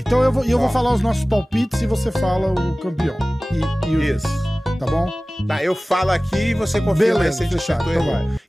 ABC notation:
X:1
M:5/4
L:1/16
Q:1/4=143
K:Ab
V:1 name="Five-string banjo"
A16 c4 | c4 B4 A2 B2 c2 d2 e4 | ^c4 =B2 c6 z4 c4 | c4 e4 f4 c2 B2 A4 |]
V:2 name="Clean electric guitar"
E4 F2 E2 F2 E2 G2 G2 E2 B2 | C2 E2 C2 E2 F2 F2 G2 A2 B4 | ^C2 =E2 =B,2 _E2 =E2 E2 _G2 ^G2 _B4 | C2 E2 C2 E2 F2 F2 G2 A2 B4 |]
V:3 name="Fretless electric bass" clef=bass
A,,,4 E,, A,,,3 C,,6 A,, z C,,4 | A,,,3 A,,, C,,2 z2 E,, z C,,2 z A,,,4 C,,3 | ^G,,,4 G,,, z G,,,2 z3 ^G,,2 z4 _G,,,3 | F,,,3 F,,, B,,,2 z2 C,, z A,,,2 z F,,,4 C,,3 |]